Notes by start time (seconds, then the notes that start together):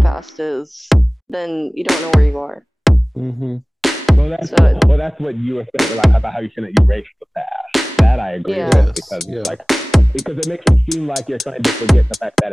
0.92 kick
1.90 snare
2.13 kick
2.87 kick
3.85 snare
4.09 kick
4.58 kick
4.82 kick
5.80 snare
6.04 kick
6.77 kick
7.75 snare
7.99 kick
8.72 kick, closed hi-hat
8.96 closed hi-hat
9.21 closed hi-hat
9.45 closed hi-hat
9.70 snare, closed hi-hat
9.94 kick, closed hi-hat
10.19 closed hi-hat
10.43 closed hi-hat
10.67 kick, closed hi-hat
10.91 closed hi-hat
11.16 closed hi-hat
11.40 closed hi-hat
11.65 snare, closed hi-hat
11.89 kick, closed hi-hat
12.14 closed hi-hat